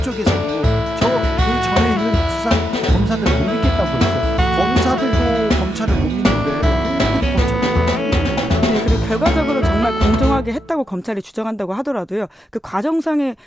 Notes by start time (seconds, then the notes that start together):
Already playing: D3
0.11 muted upright bass stroke, ride
0.26 F#2 D3 A3 D4 F#4, snare, ride
0.47 D4 F#4, muted upright bass stroke, ride
0.63 A2 E4, kick, ride
0.86 muted upright bass stroke, ride
1.01 B2 D3 A3 D4 E4 F#4, snare, ride
1.22 D4 F#4, muted upright bass stroke, kick, snare, ride
1.38 A1 A2 F#4, kick, ride
1.61 F#2, ride
1.76 E2 E3 A3 C#4 E4, snare, ride
1.97 C#4 E4, muted upright bass stroke, ride
2.13 E2, kick, ride
2.35 muted upright bass stroke, ride
2.51 E2 E3 A3 C#4 E4, snare, ride
2.73 C#4 E4, muted upright bass stroke, snare
2.83 snare
2.88 A1 A2 E3, kick, ride
3.11 ride
3.26 D2 A2 E3 F#3 A3 C#4 E4, snare, ride
3.47 A2 E3 C#4 E4, muted upright bass stroke, ride
3.63 E2 A2 E3, kick, ride
3.86 muted upright bass stroke, ride
4.00 F#2 A2 E3 F#3 A3 C#4 E4, snare, ride
4.22 A2 E3 C#4 E4, muted upright bass stroke, kick, ride
4.38 F#2 A2 E3 F#4, kick, ride
4.60 F#2, ride
4.75 E2 A2 E3 F#3 A3 C#4 E4, snare, ride
4.97 A2 E3 C#4 E4, muted upright bass stroke, ride
5.13 E2 A2 E3 G#3, kick, ride
5.35 muted upright bass stroke, ride
5.50 D2 F#2 A2 F#3, snare, ride
5.72 A2 E3, muted upright bass stroke, ride
5.87 E1 E2 B2, kick, ride
6.10 muted upright bass stroke, ride
6.25 A1 E2 C#3 D3 G#3 B3 D4 E4, snare, ride
6.47 E2 B2 B3 E4, muted upright bass stroke, ride
6.62 B1 E2 F#2 B2 E4, kick, ride
6.84 muted upright bass stroke, ride
7.00 G#1 E2 C#3 E4, snare, ride
7.22 E2 B2 C#4, kick, snare, ride
7.37 A1 A2 E3 B3, kick, snare
7.60 F#2, snare
7.74 E2 A2 E3 F#3 A3 C#4 E4
7.87 snare
7.97 A2 E3 C#4 E4, muted upright bass stroke
8.12 E2 A2 E3, kick, snare
8.25 snare
8.35 muted upright bass stroke, snare
8.50 E2 A2 E3 F#3 A3 C#4 E4, snare
8.63 snare
8.72 A2 E3 C#4 E4, muted upright bass stroke, snare
8.87 A1 A2 E3, kick, crash
9.10 A2 E3, snare, closed hi-hat
9.25 C#2 A2 E3 F#3 A3 C#4 E4, snare, closed hi-hat
9.47 A2 F#3 C#4 E4, muted upright bass stroke, snare, closed hi-hat
9.62 E2 A2 F#3 E4, kick, closed hi-hat
9.84 A2 F#3 A4, muted upright bass stroke, closed hi-hat
10.00 E2 A2 E3 A3 C#4 E4, kick, snare
10.13 mid tom
10.21 A1 A2 E3 A3 C#4 E4 A4, kick, crash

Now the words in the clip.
쪽에서도 저그 전에 있는 수사 검사들 못 믿겠다고 했어. 검사들도 검찰을 못 믿는데 국민들이 검찰을 어떻게 믿어요? 네, 그리고 결과적으로 정말 공정하게 했다고 검찰이 주장한다고 하더라도요. 그 과정상의